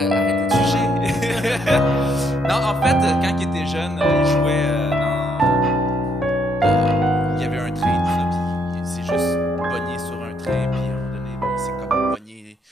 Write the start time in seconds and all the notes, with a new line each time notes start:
Already playing: G2 D4 A#4 D5
0.11 E5
0.51 A#1 C#4 A#4 G#5
1.67 C#2 C#4 B4 D#5
2.45 E5
2.82 F2 C4 C5 G5
4.01 D2 E4 C5 D5
4.92 E5
5.40 B1 C#4 B4 A5
6.22 C#5
6.62 G#1 B3 A#4 F5
7.02 F#5
7.82 F2 G#5
9.09 C4 G#4 D5
9.55 D5 G#5
9.61 C6 G#6
10.47 C2 C5
11.42 B4 B5
11.91 C4 G4 D5 D6